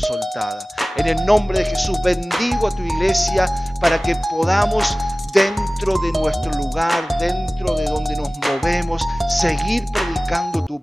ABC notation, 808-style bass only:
X:1
M:4/4
L:1/16
Q:1/4=157
K:Ebdor
V:1 name="808-style bass" clef=bass
z8 z2 E,,,3 G,,, E,,,2 | E,,,3 E,,,4 z3 E,,,4 E,,,2 | F,,,3 F,,,6- F,,, F,,,2 z2 F,,2 | F,,,3 F,,,2 E,,,2 z3 F,,,4 F,,,2 |
E,,,2 E,, E,,,4 z3 E,,,3 G,,, E,,,2 | E,,,3 E,,,4 z3 E,,,4 E,,,2 | F,,,3 F,,,6- F,,, F,,,2 z2 F,,2 |]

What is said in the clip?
soltada. En el nombre de Jesús, bendigo a tu iglesia para que podamos dentro de nuestro lugar, dentro de donde nos movemos, seguir predicando tu